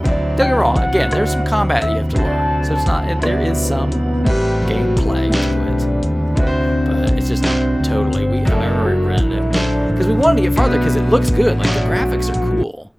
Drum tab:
CC |------|------|x-----|------|
HH |x-xx-x|x-xx-x|x-xx-x|x-xx-x|
SD |---r--|---r--|---o--|---o--|
BD |o-o---|o-o---|o-o---|o-o---|

CC |------|------|
HH |x-xx-x|x-xx-x|
SD |---o--|---o--|
BD |o-o---|o-o---|